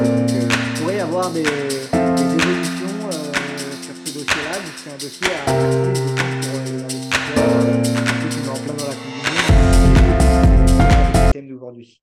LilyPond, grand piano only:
\new Staff \with { instrumentName = "Grand piano" } { \time 4/4 \key f \major \tempo 4 = 127 <bes, c' a' bes' d''>1 | <f c' f' a' e''>1~ | <f c' f' a' e''>2.~ <f c' f' a' e''>8 <c c' g' bes' e''>8~ | <c c' g' bes' e''>2.~ <c c' g' bes' e''>8 <bes, c' a' bes' d''>8~ |
<bes, c' a' bes' d''>1 | <f c' f' a' e''>4 <f c' f' a' e''>16 <f c' f' a' e''>16 <f c' f' a' e''>8 <f f' a' e''>8. <f c' f' a' f''>8 r16 <f c' f' a' e''>8 | }